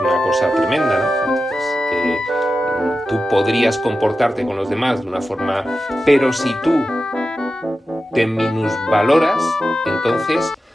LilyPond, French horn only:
\new Staff \with { instrumentName = "French horn" } { \time 6/8 \key g \major \tempo 4. = 80 r4 e'16 r4 r16 c'16 r16 | r4 b16 r4 r16 c'16 r16 | r4 b16 r4 r16 b16 r16 | b8 b8 b8 b8 b8 b8 |
c'8 c'8 c'8 b8 b8 b8 | e8 e8 e8 e8 e8 e8 | e8 e8 e8 e8 e8 e8 | }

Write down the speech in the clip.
una cosa tremenda no bueno, pues tú podrías comportarte con los demás de una forma, pero si tú te minusvaloras, entonces,